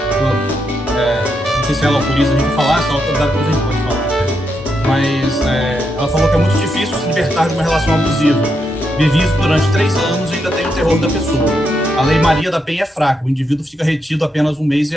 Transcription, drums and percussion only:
0.11 high bongo, long guiro, claves, maracas
0.49 high bongo, low bongo, short guiro, maracas
0.68 short guiro, claves, maracas
0.87 high bongo, long guiro, maracas
1.25 high bongo, short guiro, claves, maracas
1.44 high bongo, short guiro, maracas
1.63 high bongo, long guiro, maracas
1.82 high bongo, claves, maracas
2.01 high bongo, low bongo, short guiro, maracas
2.20 high bongo, short guiro, maracas
2.39 high bongo, long guiro, claves, maracas
2.77 high bongo, short guiro, maracas
2.96 short guiro, maracas
3.14 high bongo, long guiro, claves, maracas
3.52 high bongo, low bongo, short guiro, maracas
3.71 short guiro, claves, maracas
3.90 high bongo, long guiro, maracas
4.09 maracas
4.28 high bongo, short guiro, claves, maracas
4.47 high bongo, short guiro, maracas
4.66 high bongo, long guiro, maracas
4.84 high bongo, claves
5.04 short guiro, maracas
5.22 low bongo, short guiro, maracas
5.41 high bongo, long guiro, claves, maracas
5.79 high bongo, short guiro, maracas
5.99 short guiro, maracas
6.17 high bongo, long guiro, claves, maracas
6.54 high bongo, low bongo, short guiro, maracas
6.74 short guiro, claves, maracas
6.92 high bongo, long guiro, maracas
7.12 maracas
7.30 high bongo, short guiro, claves, maracas
7.49 high bongo, short guiro, maracas
7.68 high bongo, long guiro, maracas
7.87 high bongo, claves, maracas
8.06 high bongo, low bongo, short guiro, maracas
8.25 high bongo, short guiro, maracas
8.43 high bongo, long guiro, claves, maracas
8.81 high bongo, short guiro, maracas
9.00 short guiro, maracas
9.19 high bongo, long guiro, claves, maracas
9.57 high bongo, low bongo, short guiro, maracas
9.76 short guiro, claves, maracas
9.95 high bongo, long guiro, maracas
10.14 maracas
10.33 high bongo, short guiro, claves, maracas
10.52 high bongo, short guiro, maracas
10.65 high bongo
10.71 long guiro, maracas
10.78 high bongo
10.90 low bongo, claves, maracas
11.03 low bongo
11.09 short guiro, maracas
11.15 low bongo
11.28 short guiro, maracas
11.40 low bongo
11.47 cowbell, long guiro, maracas
11.66 maracas
11.85 cowbell, short guiro, maracas
12.03 short guiro, maracas
12.22 cowbell, long guiro, maracas

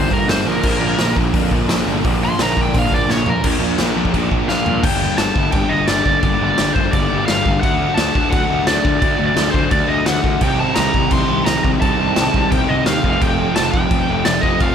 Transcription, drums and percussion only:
0.11 kick
0.29 snare, open hi-hat
0.63 kick, crash
0.99 snare, open hi-hat
1.17 kick
1.34 kick, open hi-hat
1.51 kick
1.69 snare, open hi-hat
2.04 kick, open hi-hat
2.39 snare, open hi-hat
2.57 kick
2.74 kick, open hi-hat
2.92 kick
3.10 snare
3.26 floor tom
3.44 kick, crash
3.78 snare, crash
4.05 kick
4.14 kick, crash
4.31 kick
4.49 snare
4.66 floor tom
4.84 kick, crash
5.18 snare, crash
5.36 kick
5.52 kick, crash
5.88 snare, crash
6.06 kick
6.23 kick, crash
6.58 snare, crash
6.76 kick
6.93 kick, crash
7.28 snare, crash
7.46 kick
7.63 kick, crash
7.98 snare, crash
8.15 kick
8.32 kick, crash
8.67 snare, crash
8.85 kick
9.02 kick, crash
9.37 snare, crash
9.54 kick
9.71 kick, crash
10.06 snare, crash
10.24 kick
10.41 kick, crash
10.76 snare, crash
10.94 kick
11.11 kick, crash
11.46 snare, crash
11.64 kick
11.82 kick, crash
12.16 snare, crash
12.34 kick
12.52 kick, crash
12.86 snare, crash
13.04 kick
13.22 kick, crash
13.56 snare, crash
13.74 kick
13.91 kick, crash
14.25 snare, crash
14.43 kick
14.60 kick, crash

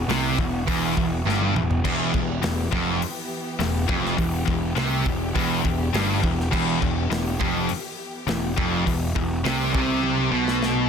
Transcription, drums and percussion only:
0.10 snare, open hi-hat
0.39 kick
0.68 kick, open hi-hat
0.97 kick
1.29 snare
1.42 high tom
1.56 mid tom
1.71 floor tom
1.85 kick, crash
2.14 kick
2.43 snare, open hi-hat
2.73 kick
3.02 open hi-hat
3.60 snare, open hi-hat
3.89 kick
4.05 snare
4.18 kick, open hi-hat
4.48 kick
4.77 snare, open hi-hat
5.06 kick
5.36 kick, open hi-hat
5.65 kick
5.94 snare, open hi-hat
6.24 kick
6.40 snare
6.53 kick, crash
6.82 kick
7.12 snare, open hi-hat
7.41 kick
7.69 open hi-hat
8.28 snare, open hi-hat
8.58 kick
8.87 kick, open hi-hat
9.16 kick
9.45 snare, open hi-hat
9.75 kick
10.03 high tom
10.18 high tom
10.48 snare
10.63 snare

